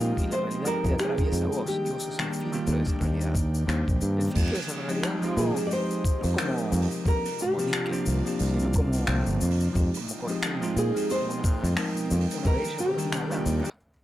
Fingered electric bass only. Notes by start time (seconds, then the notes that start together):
Already playing: A#2
0.85 F2
1.32 F2
2.68 D#2
3.01 D#2
3.68 D#2
3.88 A#1
4.02 G2
4.36 F2
5.37 A#2
6.24 F2
6.72 F2
8.07 C2
8.41 C2
9.08 C2
9.27 G1
9.42 F2
9.76 F2
10.76 A#2
11.63 F2
12.11 F2
13.46 D#2